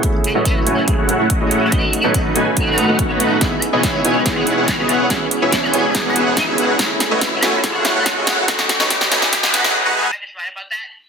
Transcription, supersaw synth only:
\new Staff \with { instrumentName = "Supersaw synth" } { \time 4/4 \key fis \dorian \tempo 4 = 142 <a e' fis' cis'' e''>16 r8 <a e' fis' cis'' dis''>16 <a e' fis' cis'' e''>8 <a e' fis' cis'' gis''>16 r16 <a e' fis' cis'' gis''>16 <a e' fis' cis'' fis''>8 <a e' fis' cis'' fis''>16 <a e' fis' cis'' dis''>16 <a e' fis' cis'' dis''>16 <a e' fis' cis'' fis''>8 | <a dis' fis' b' dis''>16 r8 <a dis' fis' b' cis''>16 <a dis' fis' b' dis''>8 <a dis' fis' b' gis''>16 r16 <a dis' fis' b' gis''>16 <a dis' fis' b' fis''>8 <a dis' fis' b' fis''>16 <a dis' fis' b' cis''>16 <a dis' fis' b' cis''>16 <a dis' fis' b' fis''>8 | <b e' gis' cis'' e''>16 r8 <b e' gis' cis'' dis''>16 <b e' gis' cis'' e''>8 <b e' gis' cis'' gis''>16 r16 <b e' gis' cis'' gis''>16 <b e' gis' cis'' fis''>8 <b e' gis' cis'' fis''>16 <b e' gis' cis'' dis''>16 <b e' gis' cis'' dis''>16 <b e' gis' cis'' fis''>8 | <b e' gis' cis'' e''>16 r8 <b e' gis' cis'' e''>16 <b e' gis' cis'' e''>8 <b e' gis' cis'' gis''>16 r16 <b e' gis' cis'' gis''>16 <b e' gis' cis'' fis''>8 <b e' gis' cis'' fis''>16 <b e' gis' cis'' e''>16 <b e' gis' cis'' e''>16 <b e' gis' cis'' fis''>8 |
<a e' fis' cis'' e''>16 r8 <a e' fis' cis'' dis''>16 <a e' fis' cis'' e''>8 <a e' fis' cis'' gis''>16 r16 <a e' fis' cis'' gis''>16 <a e' fis' cis'' fis''>8 <a e' fis' cis'' fis''>16 <a e' fis' cis'' dis''>16 <a e' fis' cis'' dis''>16 <a e' fis' cis'' fis''>8 | <a dis' fis' b' dis''>16 r8 <a dis' fis' b' cis''>16 <a dis' fis' b' dis''>8 <a dis' fis' b' gis''>16 r16 <a dis' fis' b' gis''>16 <a dis' fis' b' fis''>8 <a dis' fis' b' fis''>16 r16 <a dis' fis' b' fis''>16 <a dis' fis' b' gis''>16 r16 | }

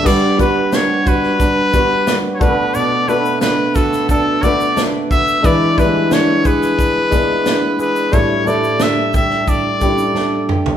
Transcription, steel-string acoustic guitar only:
\new Staff \with { instrumentName = "Steel-string acoustic guitar" } { \time 4/4 \key g \lydian \tempo 4 = 89 g8 b8 d'8 fis'8 d'8 b8 d'8 b,8 | b,8 a8 d'8 fis'8 d'8 a8 d'8 fis'8 | e8 b8 d'8 gis'8 d'8 b8 d'8 gis'8 | a,8 a8 d'8 g'8 d'8 a8 d'8 g'8 | }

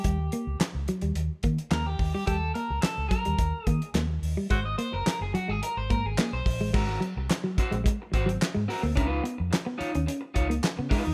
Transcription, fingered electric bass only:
\new Staff \with { instrumentName = "Fingered electric bass" } { \clef bass \time 4/4 \key aes \major \tempo 4 = 108 ees,8 r16 des,16 r16 des,16 r16 ees,16 ees,16 r16 ees16 r16 ees,8 ees,16 r16 | ees,8 r16 des,16 r16 des,16 r16 ees,16 ees,16 r16 ees16 r16 ees,8 ees,16 r16 | aes,,8 r16 ges,,16 r16 ges,,16 r16 aes,,16 r16 aes,,16 aes,16 aes,,16 r16 ces,16 bes,,16 a,,16 | aes,,8 r16 c,16 r8. bes,,16 r8 aes,,8 r16 aes,16 r16 d,16 |
des,8 r16 f,16 r8. ees,16 r8 des,8 r16 des16 r16 fes,16 | }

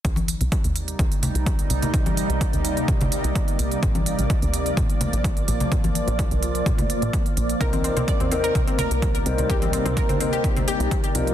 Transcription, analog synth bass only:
\new Staff \with { instrumentName = "Analog synth bass" } { \clef bass \time 4/4 \key c \minor \tempo 4 = 127 c,8. c,16 r16 ees,8. c,16 r8 c,8. c,16 r16 | c,8. c,16 r16 d,8. c,16 r8 c,16 r8 c,16 r16 | bes,,8. bes,,16 r16 d,8. bes,,16 r8 bes,,8. bes,,16 r16 | bes,,8. bes,,16 r16 c,8. bes,,16 r8 bes,,16 r8 bes,,16 r16 |
c,8. c,16 r16 ees,8. c,16 r8 c,8. c,16 r16 | c,8. c,16 r16 d,8. c,16 r8 c,16 r8 c,16 r16 | }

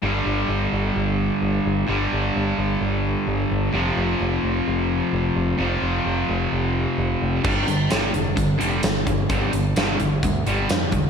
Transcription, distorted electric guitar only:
\new Staff \with { instrumentName = "Distorted electric guitar" } { \clef bass \time 4/4 \key f \lydian \tempo 4 = 130 <g, d g>1 | <g, d g>1 | <f, c f>1 | <f, c f>1 |
<g, d g>8 <g, d>8 <g, d g>8 <g, d>8 <g, d>8 <g, d g>8 <g, d>8 <g, d>8 | <g, d g>8 <g, d>8 <g, d g>8 <g, d>8 <g, d>8 <g, d g>8 <g, d>8 <g, d>8 | }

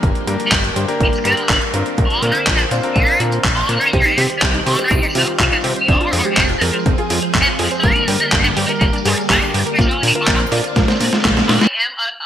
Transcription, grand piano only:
\new Staff \with { instrumentName = "Grand piano" } { \time 4/4 \key g \phrygian \tempo 4 = 123 r1 | r1 | g'16 r16 g'16 r4 g'8 r16 f'16 r16 f'8. r16 | d'8 r16 g'8 r16 bes'8 r16 aes'8 r4 r16 |
bes'16 r16 bes'16 r4 bes'8 r16 aes'16 r16 g'8. r16 | f'8 r16 bes'8 r16 d''8 r16 c''8 r4 r16 | }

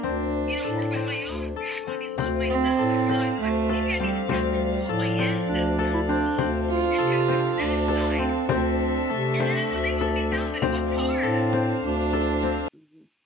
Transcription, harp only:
\new Staff \with { instrumentName = "Harp" } { \time 7/8 \key d \minor \tempo 4 = 99 c'4 a'8 c'4 a'8 c'8 | c'4 a'8 c'4 a'8 c'8 | c'4 a'8 c'4 a'8 c'8 | c'4 a'8 c'4 a'8 c'8 |
c'4 a'8 c'4 a'8 c'8 | c'4 a'8 c'4 a'8 c'8 | }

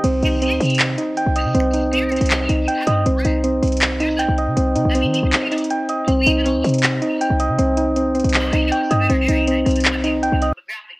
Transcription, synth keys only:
\new Staff \with { instrumentName = "Synth keys" } { \time 4/4 \key c \minor \tempo 4 = 159 c'8 ees'8 c'8 c'4 ees'8 g''8 ees''8 | c'8 ees'8 c'8 c'4 ees'8 g''8 ees''8 | c'8 ees'8 c'8 c'4 ees'8 g''8 ees''8 | c'8 ees'8 c'8 c'4 ees'8 g''8 ees''8 |
c'8 ees'8 c'8 c'4 ees'8 g''8 ees''8 | c'8 ees'8 c'8 c'4 ees'8 g''8 ees''8 | c'8 ees'8 c'8 c'4 ees'8 g''8 ees''8 | }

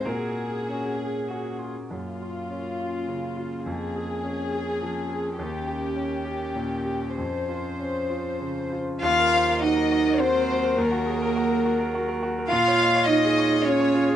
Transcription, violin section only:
\new Staff \with { instrumentName = "Violin section" } { \time 3/4 \key ees \dorian \tempo 4 = 103 aes'2~ aes'8 r8 | f'2. | aes'2. | g'2. |
c''2~ c''8 r8 | f''4 ees''4 c''4 | bes'2~ bes'8 r8 | f''4 ees''4 des''4 | }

